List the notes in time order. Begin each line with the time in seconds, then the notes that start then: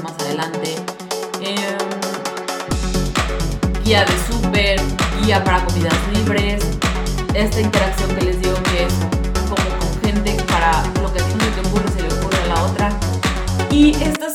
0.08 F#3, closed hi-hat
0.19 F#2 F#3 C#4 A4, open hi-hat
0.31 F#3, closed hi-hat
0.42 kick, closed hi-hat
0.54 F#3 C#4 A4, closed hi-hat
0.65 F#1, open hi-hat
0.77 F#3, closed hi-hat
0.88 F#3, kick, closed hi-hat
1.00 F#3, closed hi-hat
1.11 F#1 F#3 C#4 A4, kick, open hi-hat
1.23 F#3, closed hi-hat
1.34 F#3, kick, closed hi-hat
1.45 F#3, closed hi-hat
1.57 F#2 F#3 C#4 A4, kick, open hi-hat
1.68 F#3, closed hi-hat
1.80 F#3 C#4 A4, kick, closed hi-hat
1.91 F#3, kick, closed hi-hat
2.02 C#2 F#3 C#4 A4, kick, open hi-hat
2.14 F#3, kick, closed hi-hat
2.25 F#3 C#4 A4, kick, closed hi-hat
2.37 F#3, kick, closed hi-hat
2.48 F#3 C#4 A4, kick, open hi-hat
2.60 F#3, kick, closed hi-hat
2.71 F#3, kick, closed hi-hat, crash
2.83 F#3, closed hi-hat
2.94 F#1 F#3 C#4 A4, open hi-hat
3.06 closed hi-hat
3.17 F#4, kick, clap, closed hi-hat
3.29 F#3 C#4 A4, closed hi-hat
3.40 F#1 E3, open hi-hat
3.52 closed hi-hat
3.63 F#3 C#4 A4, kick, closed hi-hat
3.75 F#3, closed hi-hat
3.86 F#2, open hi-hat
3.97 F#4, closed hi-hat
4.09 F#3 C#4 A4, kick, clap, closed hi-hat
4.20 E3, closed hi-hat
4.31 F#1, open hi-hat
4.43 F#3 C#4 A4, closed hi-hat
4.54 F#3, kick, closed hi-hat
4.66 closed hi-hat
4.77 F#1 F#3 C#4 F#4 A4, open hi-hat
4.89 closed hi-hat
5.00 E3, kick, clap, closed hi-hat
5.12 F#3 C#4 A4, closed hi-hat
5.23 F#2 F#3, open hi-hat
5.35 F#3, closed hi-hat
5.46 F#3 C#4 A4, kick, closed hi-hat
5.58 F#4, closed hi-hat
5.69 F#2, open hi-hat
5.81 E3, closed hi-hat
5.92 F#3 C#4 A4, kick, clap, closed hi-hat
6.03 F#3, closed hi-hat
6.15 F#2 F#3, open hi-hat
6.26 F#3 C#4 A4, closed hi-hat
6.38 F#4, kick, closed hi-hat
6.49 closed hi-hat
6.60 F#1 E3 F#3 C#4 A4, open hi-hat
6.72 closed hi-hat
6.83 F#3, kick, clap, closed hi-hat
6.95 F#3 C#4 A4, closed hi-hat
7.06 F#1, open hi-hat
7.18 F#4, closed hi-hat
7.29 F#3 C#4 A4, kick, closed hi-hat
7.41 E3, closed hi-hat
7.52 F#2, open hi-hat
7.64 F#3, closed hi-hat
7.75 F#3 C#4 A4, kick, clap, closed hi-hat
7.87 closed hi-hat
7.98 F#1 F#4, open hi-hat
8.10 F#3 C#4 A4, closed hi-hat
8.21 E3, kick, closed hi-hat
8.32 closed hi-hat
8.44 F#1 F#3 C#4 A4, open hi-hat
8.55 F#3, closed hi-hat
8.67 kick, clap, closed hi-hat
8.78 F#3 C#4 F#4 A4, closed hi-hat
8.89 F#2, open hi-hat
9.01 E3, closed hi-hat
9.12 F#3 C#4 A4, kick, closed hi-hat
9.24 F#3, closed hi-hat
9.35 C#2 F#3 C#4 A4, open hi-hat
9.47 closed hi-hat
9.58 F#4, kick, clap, closed hi-hat
9.70 F#3 C#4 A4, closed hi-hat
9.81 F#1 E3, open hi-hat
9.93 closed hi-hat
10.04 F#3, kick, closed hi-hat, ride
10.16 F#3, closed hi-hat, ride
10.27 F#1 F#3 C#4 A4, open hi-hat, ride
10.39 F#4, closed hi-hat, ride
10.50 kick, clap, closed hi-hat, ride
10.61 E3 F#3 C#4 A4, closed hi-hat, ride
10.73 F#1, open hi-hat, ride
10.84 F#3, closed hi-hat, ride
10.95 F#3 C#4 A4, kick, closed hi-hat, ride
11.07 closed hi-hat, ride
11.18 F#2 F#4, open hi-hat, ride
11.30 closed hi-hat, ride
11.41 E3 F#3 C#4 A4, kick, clap, closed hi-hat, ride
11.53 closed hi-hat, ride
11.64 F#1 F#3, open hi-hat, ride
11.76 F#3 C#4 A4, closed hi-hat, ride
11.87 kick, closed hi-hat, ride
11.99 F#4, closed hi-hat, ride
12.10 F#1 F#3 C#4 A4, open hi-hat, ride
12.22 E3, closed hi-hat, ride
12.33 kick, clap, closed hi-hat, ride
12.45 F#3 C#4 A4, closed hi-hat, ride
12.56 F#2 F#3, open hi-hat, ride
12.68 closed hi-hat, ride
12.79 F#3 C#4 F#4 A4, kick, closed hi-hat, ride
12.91 closed hi-hat, ride
13.02 F#2 E3, open hi-hat, ride
13.13 closed hi-hat, ride
13.25 F#3 C#4 A4, kick, clap, closed hi-hat, ride
13.36 F#3, closed hi-hat, ride
13.47 F#2, open hi-hat, ride
13.59 F#3 C#4 F#4 A4, closed hi-hat, ride
13.70 kick, closed hi-hat, ride
13.82 E3, closed hi-hat, ride
13.93 F#1 F#3 C#4 A4, open hi-hat, ride
14.05 F#3, closed hi-hat, ride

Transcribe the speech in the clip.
más adelante. Em, guía de súper, guía para comidas libres, esta interacción que les digo que es como con gente para lo que a ti no se te ocurre, se le ocurre a la otra. Y estas